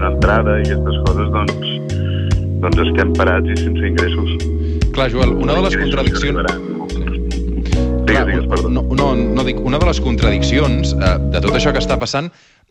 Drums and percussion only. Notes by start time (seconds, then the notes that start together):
0.22 kick, closed hi-hat
0.65 closed hi-hat
1.07 kick, closed hi-hat
1.48 cross-stick, closed hi-hat
1.89 closed hi-hat
2.31 kick, closed hi-hat
2.72 kick, closed hi-hat
3.15 closed hi-hat
3.57 closed hi-hat
3.98 cross-stick, closed hi-hat
4.40 closed hi-hat
4.81 kick, closed hi-hat
5.23 kick, closed hi-hat
5.65 closed hi-hat
6.07 kick, closed hi-hat
6.48 cross-stick, closed hi-hat
6.89 closed hi-hat
7.31 closed hi-hat
7.72 kick, closed hi-hat
8.15 closed hi-hat
8.57 closed hi-hat
8.98 cross-stick, closed hi-hat
9.39 closed hi-hat
9.81 kick, closed hi-hat
10.22 kick, closed hi-hat
10.64 closed hi-hat
11.06 kick, closed hi-hat
11.47 cross-stick, closed hi-hat
11.89 closed hi-hat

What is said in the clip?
una entrada i aquestes coses, doncs, doncs estem parats i sense ingressos. Clar, Joel, una de les contradiccions... Sí. Digues, digues, perdó. no, no, no dic, una de les contradiccions eh, de tot això que està passant